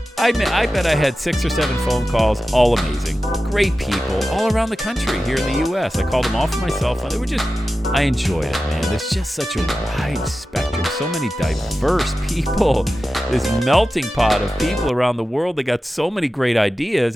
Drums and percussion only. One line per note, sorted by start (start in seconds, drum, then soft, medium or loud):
0.06 open hi-hat soft
0.18 open hi-hat medium
0.35 open hi-hat soft
0.46 clap loud
0.46 open hi-hat soft
0.63 open hi-hat soft
0.75 kick medium
0.75 snare soft
0.75 open hi-hat soft
0.78 open hi-hat soft
0.81 open hi-hat soft
0.84 open hi-hat medium
0.89 open hi-hat medium
0.92 open hi-hat soft
1.04 open hi-hat soft
1.21 open hi-hat soft
1.33 kick loud
1.33 open hi-hat medium
1.50 open hi-hat soft
1.62 clap loud
1.62 open hi-hat soft
1.79 open hi-hat soft
1.90 open hi-hat medium
2.07 open hi-hat soft
2.19 kick loud
2.19 open hi-hat soft
2.42 open hi-hat soft
2.48 open hi-hat medium
2.65 open hi-hat soft
2.77 clap loud
2.77 open hi-hat soft
2.94 open hi-hat soft
3.06 open hi-hat medium
3.23 open hi-hat soft
3.34 open hi-hat soft
3.52 open hi-hat soft
3.64 kick loud
3.64 snare soft
3.64 open hi-hat medium
3.81 open hi-hat soft
3.92 clap loud
3.92 open hi-hat soft
4.10 open hi-hat soft
4.21 snare soft
4.21 open hi-hat medium
4.39 open hi-hat soft
4.50 kick loud
4.50 open hi-hat soft
4.67 open hi-hat soft
4.79 open hi-hat medium
4.96 open hi-hat soft
5.08 clap loud
5.08 open hi-hat soft
5.25 open hi-hat soft
5.37 snare medium
5.37 open hi-hat medium
5.54 open hi-hat soft
5.65 open hi-hat soft
5.82 open hi-hat soft
5.90 open hi-hat soft
5.94 kick loud
5.94 open hi-hat medium
6.00 open hi-hat soft
6.12 open hi-hat soft
6.24 clap loud
6.24 open hi-hat soft
6.41 open hi-hat soft
6.52 open hi-hat medium
6.70 open hi-hat soft
6.81 kick loud
6.81 open hi-hat soft
6.99 open hi-hat soft
7.10 open hi-hat medium
7.27 open hi-hat soft
7.39 clap loud
7.39 open hi-hat soft
7.56 open hi-hat soft
7.68 open hi-hat medium
7.85 open hi-hat soft
7.97 open hi-hat soft
8.14 open hi-hat soft
8.25 kick loud
8.25 snare medium
8.25 open hi-hat medium
8.42 open hi-hat soft
8.54 clap loud
8.54 open hi-hat soft
8.71 open hi-hat soft
8.83 snare soft
8.83 open hi-hat medium
9.00 open hi-hat soft
9.12 kick loud
9.12 open hi-hat soft
9.29 open hi-hat soft
9.40 open hi-hat medium
9.57 snare soft
9.57 open hi-hat soft
9.69 clap loud
9.69 open hi-hat soft
9.87 open hi-hat soft
9.98 kick medium
9.98 snare medium
10.16 open hi-hat soft
10.27 kick medium
10.27 open hi-hat soft
10.56 kick loud
10.56 open hi-hat medium
10.85 clap loud
10.85 open hi-hat soft
11.02 open hi-hat soft
11.14 open hi-hat medium
11.31 open hi-hat soft
11.42 kick loud
11.42 open hi-hat soft
11.42 crash medium
11.59 open hi-hat soft
11.71 open hi-hat medium
11.88 open hi-hat soft
12.00 clap loud
12.00 open hi-hat soft
12.17 open hi-hat soft
12.29 open hi-hat medium
12.46 open hi-hat soft
12.58 open hi-hat soft
12.75 open hi-hat soft
12.87 kick loud
12.87 snare medium
12.87 open hi-hat medium
13.04 open hi-hat soft
13.16 clap loud
13.16 open hi-hat soft
13.33 open hi-hat soft
13.45 snare soft
13.45 open hi-hat medium
13.62 open hi-hat soft
13.73 kick loud
13.73 open hi-hat soft
13.91 open hi-hat soft
14.02 open hi-hat medium
14.19 open hi-hat soft
14.31 clap loud
14.31 open hi-hat soft
14.48 open hi-hat soft
14.60 snare medium
14.60 open hi-hat medium
14.77 open hi-hat soft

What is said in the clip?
I, I bet I had six or seven phone calls, all amazing. Great people all around the country here in the U.S. I called them all cell phone. They were just, I enjoyed it, man. There's just such a wide spectrum, so many diverse people, this melting pot of people around the world that got so many great ideas.